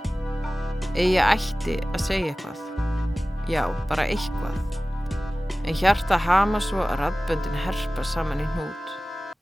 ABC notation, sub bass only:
X:1
M:4/4
L:1/16
Q:"Swing 16ths" 1/4=77
K:Ddor
V:1 name="Sub bass" clef=bass
D,,,6 D,,,4 D,,, z3 A,,,2 | D,,,6 D,,,4 D,,,3 D,,, D,,,2- | D,,,12 z4 |]